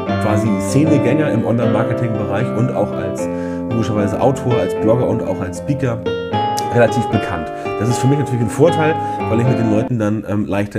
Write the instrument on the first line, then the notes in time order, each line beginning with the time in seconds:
nylon-string guitar
0.06 G2 G3 F4
0.29 E4
0.46 D4
0.68 C4
0.84 A2 D4
1.36 A#2
1.61 C3 G3 A#3 E4 A#4
2.15 G4
2.39 G3
2.92 E4
3.18 F2
3.71 G4
3.97 A3
4.51 A4
4.76 F2
5.27 D#4
5.55 C4
6.06 A#4
6.31 A#2 D3 G#3 C4 G#4
6.60 G4
6.88 G#4
7.10 D3 F4
7.65 G4
7.87 A#2 G#4
8.40 C4
8.65 G#2 G#4
9.18 G2 G4
9.43 F2 A3 C4 D#4
9.47 F4